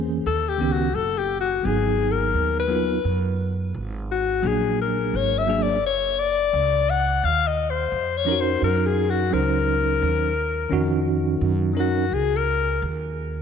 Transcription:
Already playing: E2 E3 A#3 C#4 G#4
0.26 D#2 A4
0.49 G4
0.58 C#2 D#3 B3 C#4 G4
0.73 F#4
0.95 F#1 A4
1.18 G4
1.40 F#4
1.63 G#1 F#3 B3 D#4 G#4
2.12 A#4
2.34 D#2
2.60 B4
2.68 F#3 B3 D#4 F4
3.04 F#2
3.74 G#1
4.11 F#4
4.42 A#1 F#3 A#3 D4 G#4
4.47 G#4
4.81 A#4
5.14 G#1 C#5
5.38 E5
5.47 F#3 A#3 D4 G#4
5.63 D5
5.83 F#1 C#5
6.19 D5
6.53 C#2
6.90 F#5
7.23 D#2 F5
7.47 D#5
7.70 C5
7.92 F2
8.17 C#5
8.25 F3 C#4 D#4 A#4
8.32 F#4
8.40 C5
8.62 F#2 A#4
8.86 G#4
9.10 F#4
9.30 C#2 F#3 C#4 D#4 A#4 C5
10.02 D#2
10.70 F2 D#3 C#4 D#4 F#4
11.41 F#2
11.74 F#3 C#4 D#4 A#4
11.80 F#4
12.12 C#2 G#4
12.36 A#4
12.82 D#2

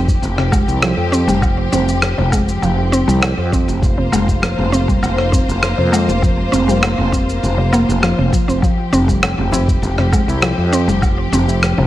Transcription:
Already playing: F1 F3 C4 G4
0.08 kick, shaker
0.22 F1, shaker
0.38 C3, cross-stick
0.52 G#3, kick, low woodblock, shaker
0.68 C2, shaker
0.82 F3, cross-stick, shaker
0.97 F2
1.12 C4, shaker
1.27 F1 G3, shaker
1.42 kick, low woodblock, shaker
1.72 F1 C4, shaker
1.89 shaker
2.02 cross-stick, shaker
2.18 F1 C3
2.32 G#3, kick, low woodblock, shaker
2.49 shaker
2.62 F1 F3, shaker
2.92 C4, shaker
3.08 C2 G3, shaker
3.23 cross-stick, low woodblock, shaker
3.37 F2
3.52 C4, kick, shaker
3.68 F1, shaker
3.81 A#3 F4 C5, kick, shaker
3.98 C3
4.12 F1 G#3, low woodblock, shaker
4.28 kick, shaker
4.42 F3, cross-stick, shaker
4.58 F1
4.72 C4, shaker
4.88 G3, kick, shaker
5.02 F1, low woodblock, shaker
5.18 cross-stick
5.32 C4, kick, shaker
5.48 F1, shaker
5.63 cross-stick, shaker
5.78 F2 C3
5.92 G#3, low woodblock, shaker
6.08 F1, shaker
6.22 F3, kick, shaker
6.52 F1 C4, shaker
6.68 G3, shaker
6.83 cross-stick, low woodblock, shaker
6.98 F1
7.12 C4, kick, shaker
7.29 shaker
7.43 F1, shaker
7.58 C3
7.73 A#3, low woodblock, shaker
7.89 F1, shaker
8.03 F3, cross-stick, shaker
8.18 F1 C3
8.33 F3, kick, shaker
8.48 F1 C4, shaker
8.62 F3 C4 G4, kick, shaker
8.92 F1 C4, tabla ge, shaker
9.08 G3, kick, tabla tin, shaker
9.23 cross-stick, low woodblock, shaker
9.38 F1
9.52 C4, tabla na, tabla tin, tabla ge, shaker
9.68 kick, shaker
9.82 F1, shaker
9.98 C3, cross-stick, tabla ge
10.12 G#3, kick, low woodblock, shaker
10.28 C2, tabla na, tabla tin, shaker
10.42 F3, cross-stick, shaker
10.58 F2, tabla tin
10.73 C4, shaker
10.87 F1 G3, shaker
11.02 kick, low woodblock, shaker
11.32 F1 C4, tabla ge, shaker
11.49 tabla na, tabla tin, shaker
11.63 cross-stick, shaker
11.78 F1 C3

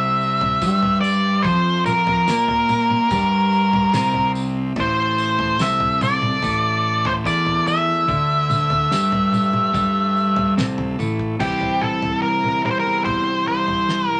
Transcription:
Already playing: C2 C3 C4 G4 C5 E5
0.21 tambourine
0.41 floor tom
0.62 G2 G3, kick, tambourine
0.83 floor tom
1.01 D5, tambourine
1.42 F2 F3 C5, kick, floor tom, tambourine
1.86 A#4, mid tom, tambourine
2.07 floor tom
2.28 A#2 A#3, snare, tambourine
2.48 floor tom
2.69 mid tom, tambourine
2.90 mid tom
3.10 G2 G3, kick, floor tom, tambourine
3.52 tambourine
3.73 floor tom
3.93 C2 C3, snare, mid tom, tambourine
4.14 floor tom
4.35 tambourine
4.76 A1 A2 E3 A3 A4, kick, floor tom, tambourine
4.80 C5
5.18 tambourine
5.39 floor tom
5.59 C2 C3 E5, snare, tambourine
5.80 floor tom
6.01 D5, mid tom, tambourine
6.22 mid tom
6.42 A1 A2, kick, floor tom, tambourine
7.05 C5, floor tom
7.25 E2 E3 D5, kick, tambourine
7.46 floor tom
7.67 E5, tambourine
8.08 D2 D3, kick, floor tom, tambourine
8.50 mid tom, tambourine
8.70 floor tom
8.91 G2 G3, snare, tambourine
9.12 floor tom
9.33 mid tom, tambourine
9.53 mid tom
9.74 G2 G3, kick, floor tom, tambourine
10.17 tambourine
10.36 floor tom
10.57 C2 C3, snare, mid tom, tambourine
10.78 floor tom
10.99 A1 A2, high tom, tambourine
11.19 kick
11.39 C2 C3 E3 G3 C4 E4 G4, kick, floor tom, crash
11.61 floor tom
11.81 A4, mid tom
12.02 floor tom
12.22 C2 A#4
12.44 mid tom
12.64 C3 E3 G3 C4 E4 A#4, mid tom
12.71 C5
12.80 A#4
12.86 E2
13.05 C5, kick, floor tom
13.48 C2 C5
13.68 floor tom
13.89 snare
14.09 C2 A#4

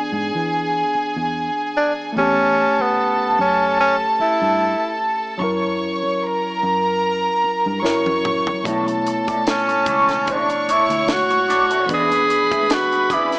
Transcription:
Already playing: E3 B3 D4 G#4 G#5
0.12 G#2
0.35 E3
0.95 muted fingered electric bass stroke
1.16 E2
1.77 D4
2.12 E2 A3 C4
2.17 C#4 G4 A4 A5
2.22 C#4
2.79 B3, muted fingered electric bass stroke
3.39 F#2 C#4
3.80 C#4
4.19 E4, muted fingered electric bass stroke
4.42 G2
5.38 F#2 F#3 C#4 E4 C#5 C#6
5.44 A#4
6.03 muted fingered electric bass stroke
6.22 A#4 A#5
6.63 F#2
7.44 muted fingered electric bass stroke
7.66 G2
7.82 F#2 F#3 C#4 E4 A#4 C#5 C#6, snare
8.06 high tom
8.25 mid tom
8.47 floor tom
8.63 B1 B2 A3 D4 E4 A4 C#5 A5, kick, closed hi-hat, muted conga, low conga
8.67 B3 E4 A4 C#5
8.86 muted clean electric guitar stroke, closed hi-hat, muted conga
9.06 muted clean electric guitar stroke, closed hi-hat
9.27 D4 E4 A4 D5, muted fingered electric bass stroke, kick, closed hi-hat, high conga
9.45 snare, closed hi-hat, muted conga
9.51 C#4
9.67 muted clean electric guitar stroke, closed hi-hat, muted conga
9.86 C#2 D4 E4 A4 C#5, kick, closed hi-hat, low conga
10.09 muted clean electric guitar stroke, snare, closed hi-hat
10.26 D4 E4 A4 C#5 C#6, kick, closed hi-hat, low conga
10.30 D4 C#5
10.50 muted clean electric guitar stroke, closed hi-hat
10.68 D4 E4 A4 C#5, muted fingered electric bass stroke, closed hi-hat
10.89 D2, muted clean electric guitar stroke, closed hi-hat, high conga
11.07 muted clean electric guitar stroke, snare, closed hi-hat, high conga
11.13 F#4
11.30 muted clean electric guitar stroke, closed hi-hat, muted conga, high conga
11.48 D4 E4 A4 D5, snare, closed hi-hat
11.70 D4 E4 A4 C#5, closed hi-hat
11.86 E2 E3 B3 E4 B4 B5, kick, closed hi-hat, muted conga, low conga
11.90 D4 G#4 D5
12.11 muted clean electric guitar stroke, closed hi-hat, muted conga
12.30 muted clean electric guitar stroke, closed hi-hat
12.51 B3 E4 G#4 E5, muted fingered electric bass stroke, kick, closed hi-hat, high conga
12.70 F#4, snare, closed hi-hat, muted conga
12.92 muted clean electric guitar stroke, closed hi-hat, muted conga
13.10 B3 E4 G#4 D5, kick, closed hi-hat, low conga
13.32 snare, closed hi-hat

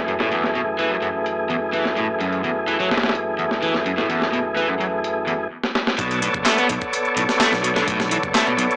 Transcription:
Already playing: F#2 E3 A3 G#4
0.08 F#2, closed hi-hat
0.20 A2, snare
0.32 E2, closed hi-hat
0.44 snare
0.55 B2, closed hi-hat
0.79 E3, closed hi-hat
0.91 F#2
1.02 F#2, closed hi-hat
1.26 closed hi-hat
1.50 E2, closed hi-hat
1.73 E3, closed hi-hat
1.85 snare
1.97 A2, closed hi-hat
2.20 F#2, closed hi-hat
2.33 closed hi-hat
2.44 E2, closed hi-hat
2.68 E3, closed hi-hat
2.80 F#3, closed hi-hat
2.91 F#2, snare, closed hi-hat
2.98 snare, closed hi-hat
3.03 snare, closed hi-hat
3.09 snare, closed hi-hat
3.15 closed hi-hat
3.39 E2, closed hi-hat
3.51 snare
3.62 E3, closed hi-hat
3.74 snare
3.86 F#2, closed hi-hat
3.98 A2, snare
4.10 E2, closed hi-hat
4.22 snare
4.33 B2, closed hi-hat
4.56 E3, closed hi-hat
4.68 F#2
4.80 F#2, closed hi-hat
5.04 closed hi-hat
5.27 E2, closed hi-hat
5.64 snare
5.75 snare
5.87 snare
5.98 B1 B2 B3 A4 C#5 D5, kick, closed hi-hat
6.11 closed hi-hat
6.22 A2, closed hi-hat
6.34 F#1, kick, closed hi-hat
6.45 A3, snare, clap, closed hi-hat
6.57 B3, closed hi-hat
6.69 B1 B2, kick, closed hi-hat
6.81 kick, closed hi-hat
6.93 closed hi-hat
7.05 closed hi-hat
7.16 B1 A2, closed hi-hat
7.29 snare, closed hi-hat
7.40 A3, snare, clap, closed hi-hat
7.52 B1, snare, closed hi-hat
7.64 B2, closed hi-hat
7.76 D3, snare, closed hi-hat
7.87 B1 A2, kick, closed hi-hat
8.00 snare, closed hi-hat
8.11 E3, closed hi-hat
8.23 F#1, kick, closed hi-hat
8.35 A3, snare, clap, closed hi-hat
8.47 B2, closed hi-hat
8.58 B1 B2, closed hi-hat
8.71 closed hi-hat

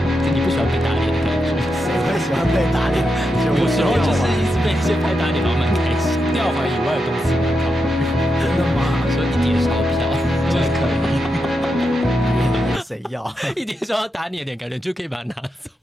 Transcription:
Already playing: E3 B3 C#4 G#4
0.04 E1 E3 G#3 C#4 G#4 B4
0.32 G#4 B4
0.37 C#4
0.64 E1 G#3 C#4 F#4 G#4
0.68 B4
0.93 E4 G#4 B4
0.97 C#4
1.23 E3 G#3 C#4 D#4 G#4 B4
1.53 C#4 G#4 B4
1.57 C#4
1.83 G#3 C#4 F#4 G#4
1.87 B4
2.13 G#4 B4
2.17 C#4
2.43 B1 B2 E3 F#3 A3 B3 E4 F#4 B4
2.73 E4 F#4 B4
2.77 A3
3.03 A3 E4 F#4
3.07 B4
3.33 B1 E4 F#4 B4
3.37 A3
3.63 B2 E3 A3 D#4 E4 F#4 B4
3.93 F#1 C#4 E4 F#4 B4
3.98 A3
4.24 A3 E4 F#4
4.28 B4
4.54 D#2 E4 F#4 B4
4.58 A3
4.84 E2 E3 B3 D#4 G#4 B4 D#5
5.14 G#4 B4
5.18 D#4
5.44 E2 B3 D#4 F#4 G#4 B4
5.73 E4 G#4 B4
5.77 D#4
6.03 E3 B3 D#4 G#4 B4
6.33 C#4 D#4 G#4 B4
6.62 B3 D#4 F#4 G#4
6.67 B4
6.92 G#4 B4
6.96 D#4
7.23 E1 E3 G#3 B3 C#4 E4 G#4 B4
7.53 G#4 B4
7.57 C#4
7.83 G#3 C#4 G#4
7.87 B4
8.13 E1 E4 G#4 B4
8.17 C#4
8.43 E3 G#3 C#4 G#4 B4
8.73 B1 G#4 B4
8.77 C#4
9.03 G#3 C#4 G#4
9.07 B4
9.34 F#1 B3 G#4 B4
9.38 C#4
9.64 E1 E3 G#3 C#4 E4 G#4 B4
9.94 G#4 B4
9.98 C#4
10.24 E1 G#3 C#4 G#4
10.28 B4
10.53 E4 G#4 B4
10.58 C#4
10.84 E3 G#3 C#4 G#4 B4
11.14 G#4 B4
11.18 C#4
11.43 G#3 C#4 G#4
11.48 B4
11.73 B3 G#4 B4
11.78 C#4
12.03 B1 B2 E3 F#3 A3 E4 F#4 B4
12.32 E4 F#4 B4
12.37 A3
12.63 A3 C#4 E4 F#4
12.68 B4

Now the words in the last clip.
可你不喜欢被打脸的感觉？谁会喜欢被打脸的感觉？有时候就是一直被一些拍打脸，好像蛮开心。吊环以外的东西我会考虑，真的吗？你说一叠钞票就是可以，我不愿意，谁要 一点说要打你的脸，感觉就可以把它拿走。